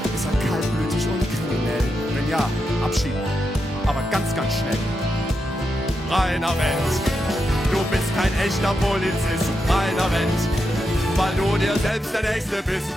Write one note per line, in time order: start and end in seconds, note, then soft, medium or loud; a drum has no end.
0.00 0.33 G3 medium
0.00 0.33 C4 medium
0.00 0.33 E4 medium
0.04 0.23 A1 medium
0.04 0.34 G3 medium
0.04 0.34 C4 medium
0.04 0.33 E4 medium
0.04 0.31 A4 medium
0.04 snare loud
0.04 closed hi-hat medium
0.32 0.51 A1 medium
0.32 0.62 A2 medium
0.32 0.61 A3 soft
0.32 0.61 D4 soft
0.32 0.61 F4 medium
0.32 0.62 A4 medium
0.32 kick medium
0.61 0.81 A1 medium
0.61 0.91 A2 medium
0.61 2.09 A2 medium
0.61 0.91 D3 medium
0.61 0.92 A3 medium
0.61 0.91 D4 medium
0.61 0.90 F4 medium
0.61 0.89 A4 medium
0.61 closed hi-hat medium
0.90 1.10 A1 medium
0.90 2.08 A3 medium
0.90 1.19 A3 soft
0.90 1.20 D4 soft
0.90 1.21 F4 medium
0.90 1.20 A4 medium
1.20 1.39 A1 medium
1.20 1.79 F3 medium
1.20 1.50 A3 medium
1.20 1.50 D4 medium
1.20 1.49 F4 medium
1.20 1.47 A4 medium
1.20 kick medium
1.20 snare loud
1.20 closed hi-hat medium
1.49 1.68 A1 medium
1.49 1.80 A3 soft
1.49 2.66 D4 medium
1.49 1.80 D4 soft
1.49 1.80 F4 medium
1.49 1.79 A4 medium
1.80 1.98 A1 medium
1.80 2.09 A2 medium
1.80 2.09 D3 medium
1.80 2.38 F3 medium
1.80 2.10 A3 medium
1.80 2.09 D4 medium
1.80 2.08 F4 medium
1.80 2.06 A4 medium
1.80 kick medium
1.80 closed hi-hat medium
2.07 2.27 A1 medium
2.07 2.97 A3 medium
2.07 2.36 A3 soft
2.07 2.37 D4 soft
2.07 2.38 F4 soft
2.07 2.38 A4 medium
2.37 2.57 A1 medium
2.37 2.97 F3 medium
2.37 2.67 A3 medium
2.37 2.68 D4 medium
2.37 2.67 F4 medium
2.37 2.65 A4 medium
2.37 snare loud
2.37 closed hi-hat medium
2.66 2.86 A1 medium
2.66 2.95 A3 soft
2.66 2.96 D4 medium
2.66 2.95 D4 medium
2.66 2.96 F4 medium
2.66 2.96 A4 medium
2.95 3.15 G1 medium
2.95 3.84 G2 medium
2.95 3.25 G3 medium
2.95 3.26 D4 medium
2.95 3.26 G4 medium
2.95 3.24 B4 medium
2.95 kick loud
2.95 closed hi-hat medium
3.25 3.44 G1 medium
3.25 3.84 B3 medium
3.25 3.56 G4 medium
3.25 3.55 B4 medium
3.29 3.55 D4 soft
3.54 3.73 G1 medium
3.54 3.86 G3 medium
3.54 3.85 G3 medium
3.54 3.85 D4 medium
3.54 3.85 G4 medium
3.54 3.84 B4 medium
3.54 kick medium
3.54 snare loud
3.54 closed hi-hat medium
3.83 4.02 A1 medium
3.83 5.30 A2 medium
3.83 4.14 C4 soft
3.83 4.14 E4 medium
3.83 4.14 C5 medium
3.83 kick loud
3.87 4.13 G3 soft
4.13 4.31 A1 medium
4.13 4.43 A2 medium
4.13 4.43 E3 medium
4.13 4.73 E3 medium
4.13 4.43 G3 medium
4.13 4.43 C4 medium
4.13 4.42 E4 medium
4.13 4.40 C5 medium
4.13 closed hi-hat medium
4.42 4.61 A1 medium
4.42 5.60 G3 medium
4.42 4.69 G3 soft
4.42 4.71 C4 soft
4.42 4.72 E4 medium
4.42 4.72 C5 medium
4.70 4.90 A1 medium
4.70 5.89 E3 medium
4.70 5.01 G3 medium
4.70 5.01 C4 medium
4.70 5.00 E4 medium
4.70 4.98 C5 medium
4.70 snare loud
4.70 closed hi-hat medium
4.99 5.20 A1 medium
4.99 5.29 C4 soft
4.99 5.31 C4 medium
4.99 5.30 E4 medium
4.99 5.30 C5 medium
5.03 5.29 G3 soft
5.29 5.49 C2 medium
5.29 5.59 C3 medium
5.29 6.19 C3 medium
5.29 5.59 E3 medium
5.29 5.60 G3 medium
5.29 5.59 C4 medium
5.29 5.58 E4 medium
5.29 5.57 C5 medium
5.29 kick medium
5.29 closed hi-hat medium
5.58 5.78 C2 medium
5.58 6.19 G3 medium
5.58 5.87 G3 soft
5.58 5.89 C4 soft
5.58 5.89 E4 medium
5.58 5.89 C5 medium
5.88 6.07 D#2 medium
5.88 6.19 E3 medium
5.88 6.18 G3 medium
5.88 6.19 C4 medium
5.88 6.19 E4 medium
5.88 6.17 C5 medium
5.88 kick medium
5.88 snare loud
5.88 closed hi-hat medium
6.17 6.36 E1 medium
6.17 7.65 E2 medium
6.17 6.48 E4 soft
6.17 6.48 G4 soft
6.17 6.47 B4 soft
6.17 kick medium
6.47 6.67 E1 medium
6.47 6.77 E3 medium
6.47 7.07 E3 medium
6.47 6.78 G3 medium
6.47 6.78 E4 medium
6.47 6.78 G4 medium
6.47 6.76 B4 medium
6.47 closed hi-hat medium
6.78 6.96 E1 medium
6.78 7.66 G3 medium
6.78 7.05 E4 soft
6.78 7.06 G4 medium
6.78 7.07 B4 medium
7.05 7.26 E1 medium
7.05 7.66 E3 medium
7.05 7.35 G3 medium
7.05 7.36 E4 medium
7.05 7.36 G4 medium
7.05 7.34 B4 medium
7.05 snare loud
7.05 closed hi-hat medium
7.35 7.55 G1 medium
7.35 7.66 B3 medium
7.35 7.65 E4 soft
7.35 7.66 G4 medium
7.35 7.65 B4 medium
7.64 7.83 A1 medium
7.64 7.94 A2 medium
7.64 9.12 A2 medium
7.64 7.95 E3 medium
7.64 7.95 G3 medium
7.64 7.95 C4 medium
7.64 7.93 E4 medium
7.64 7.93 A4 medium
7.64 kick medium
7.64 crash medium
7.94 8.12 A1 medium
7.94 9.09 G3 medium
7.94 8.22 G3 soft
7.94 8.23 C4 medium
7.94 8.24 E4 soft
7.94 8.24 A4 medium
8.23 8.42 A1 medium
8.23 8.80 E3 medium
8.23 8.53 G3 medium
8.23 8.53 C4 medium
8.23 8.53 E4 medium
8.23 8.52 A4 medium
8.23 kick medium
8.23 snare medium
8.23 closed hi-hat medium
8.53 8.71 A1 medium
8.53 8.83 G3 soft
8.53 9.71 C4 medium
8.53 8.83 C4 soft
8.53 8.83 E4 soft
8.53 8.82 A4 medium
8.81 9.00 A1 medium
8.81 9.12 A2 medium
8.81 9.39 E3 medium
8.81 9.12 E3 medium
8.81 9.13 G3 medium
8.81 9.13 C4 medium
8.81 9.13 E4 medium
8.81 9.11 A4 medium
8.81 kick loud
8.81 closed hi-hat medium
9.10 9.30 A1 medium
9.10 9.70 G3 medium
9.10 9.42 E4 medium
9.10 9.41 A4 medium
9.15 9.41 G3 soft
9.15 9.41 C4 soft
9.40 9.59 A1 medium
9.40 9.70 E3 medium
9.40 9.71 G3 medium
9.40 9.71 C4 medium
9.40 9.71 E4 medium
9.40 snare loud
9.40 closed hi-hat medium
9.46 9.69 A4 medium
9.69 9.88 A1 medium
9.69 9.98 A2 medium
9.69 10.00 A3 soft
9.69 10.00 D4 soft
9.69 10.00 F4 medium
9.69 10.00 A4 medium
9.69 kick medium
9.98 10.16 A1 medium
9.98 11.46 A2 medium
9.98 10.29 A2 medium
9.98 10.30 F3 medium
9.98 10.30 A3 medium
9.98 10.29 D4 medium
9.98 10.28 F4 medium
9.98 closed hi-hat medium
10.02 10.27 A4 medium
10.27 10.46 A1 medium
10.27 11.44 A3 medium
10.27 10.57 D4 soft
10.27 10.58 F4 medium
10.27 10.58 A4 medium
10.31 10.56 A3 soft
10.57 10.76 A1 medium
10.57 11.16 D3 medium
10.57 10.87 A3 medium
10.57 10.88 D4 medium
10.57 10.87 F4 medium
10.57 kick medium
10.57 snare loud
10.57 closed hi-hat medium
10.61 10.85 A4 medium
10.86 11.05 A1 medium
10.86 11.89 D4 medium
10.86 11.17 D4 soft
10.86 11.18 F4 soft
10.86 11.16 A4 medium
10.90 11.17 A3 soft
11.15 11.34 A1 medium
11.15 11.46 A2 medium
11.15 11.74 D3 medium
11.15 11.47 F3 medium
11.15 11.47 A3 medium
11.15 11.47 D4 medium
11.15 11.47 F4 medium
11.15 11.46 A4 medium
11.15 kick loud
11.15 closed hi-hat medium
11.45 11.64 A1 medium
11.45 11.89 A3 medium
11.45 11.77 F4 medium
11.45 11.76 A4 medium
11.49 11.74 A3 soft
11.49 11.76 D4 medium
11.75 11.89 A1 medium
11.75 11.89 D3 medium
11.75 11.89 A3 medium
11.75 11.89 D4 medium
11.75 11.89 F4 medium
11.75 11.89 A4 medium
11.75 snare loud
11.75 closed hi-hat medium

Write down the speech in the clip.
Ist er kaltblütig und kriminell? Wenn ja, abschieben. Aber ganz, ganz schnell. Rainer Wendt, du bist kein echter Polizist. Rainer Wendt, weil du dir selbst der Nächste bist.